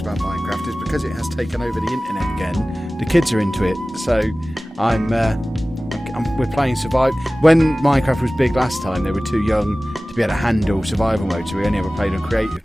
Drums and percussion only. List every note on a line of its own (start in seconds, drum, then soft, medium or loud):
0.04 closed hi-hat soft
0.16 kick medium
0.16 closed hi-hat medium
0.38 closed hi-hat soft
0.52 cross-stick loud
0.52 closed hi-hat medium
0.70 closed hi-hat soft
0.86 kick medium
0.86 closed hi-hat medium
1.06 closed hi-hat soft
1.19 closed hi-hat medium
1.40 closed hi-hat soft
1.53 kick medium
1.53 closed hi-hat soft
1.73 closed hi-hat soft
1.87 cross-stick loud
1.87 closed hi-hat medium
2.06 cross-stick soft
2.06 closed hi-hat soft
2.20 kick medium
2.20 closed hi-hat medium
2.40 closed hi-hat soft
2.54 kick medium
2.54 closed hi-hat medium
2.75 closed hi-hat soft
2.90 closed hi-hat medium
3.07 kick medium
3.07 closed hi-hat soft
3.22 cross-stick loud
3.22 closed hi-hat medium
3.40 closed hi-hat soft
3.56 kick medium
3.56 closed hi-hat medium
3.75 closed hi-hat soft
3.89 closed hi-hat medium
4.09 kick medium
4.09 closed hi-hat soft
4.22 closed hi-hat medium
4.43 closed hi-hat soft
4.57 cross-stick loud
4.57 closed hi-hat medium
4.75 cross-stick soft
4.75 closed hi-hat soft
4.90 kick medium
4.90 closed hi-hat medium
5.09 closed hi-hat soft
5.23 kick loud
5.23 closed hi-hat medium
5.44 closed hi-hat soft
5.56 kick medium
5.56 closed hi-hat medium
5.77 closed hi-hat soft
5.91 cross-stick loud
5.91 closed hi-hat medium
6.09 closed hi-hat soft
6.25 kick medium
6.25 closed hi-hat medium
6.44 closed hi-hat soft
6.58 closed hi-hat medium
6.79 closed hi-hat soft
6.91 kick medium
6.91 closed hi-hat medium
7.12 closed hi-hat soft
7.26 cross-stick loud
7.26 closed hi-hat medium
7.44 cross-stick soft
7.44 closed hi-hat soft
7.59 kick medium
7.59 closed hi-hat medium
7.78 closed hi-hat soft
7.93 kick loud
7.93 closed hi-hat medium
8.14 closed hi-hat soft
8.28 closed hi-hat medium
8.46 kick medium
8.46 closed hi-hat soft
8.62 cross-stick loud
8.62 closed hi-hat medium
8.80 closed hi-hat soft
8.95 kick medium
8.95 closed hi-hat medium
9.15 closed hi-hat soft
9.28 cross-stick soft
9.28 closed hi-hat medium
9.48 kick medium
9.48 closed hi-hat soft
9.62 closed hi-hat medium
9.82 closed hi-hat soft
9.96 cross-stick loud
9.96 closed hi-hat medium
10.13 cross-stick soft
10.13 closed hi-hat soft
10.29 kick medium
10.29 closed hi-hat medium
10.47 closed hi-hat soft
10.62 kick medium
10.62 closed hi-hat medium
10.83 closed hi-hat soft
10.95 kick medium
10.95 closed hi-hat medium
11.17 closed hi-hat medium
11.30 cross-stick loud
11.30 closed hi-hat medium
11.49 closed hi-hat soft
11.64 kick medium
11.64 closed hi-hat medium
11.84 closed hi-hat soft
11.97 closed hi-hat medium
12.18 closed hi-hat soft
12.31 kick medium
12.31 closed hi-hat medium
12.51 closed hi-hat soft